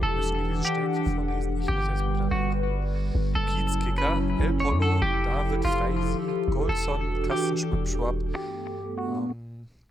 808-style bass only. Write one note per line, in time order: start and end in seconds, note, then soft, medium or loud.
0.02 0.62 E1 loud
1.06 1.66 E1 loud
1.69 2.29 G1 loud
2.31 3.11 G1 loud
3.15 3.35 G1 loud
3.36 4.36 F#1 loud
4.40 4.72 F#1 loud
4.71 5.01 F#2 loud
5.02 5.62 F1 loud
5.65 6.15 F1 loud
6.48 6.68 F1 loud
6.69 7.29 E1 loud
7.73 8.33 E1 loud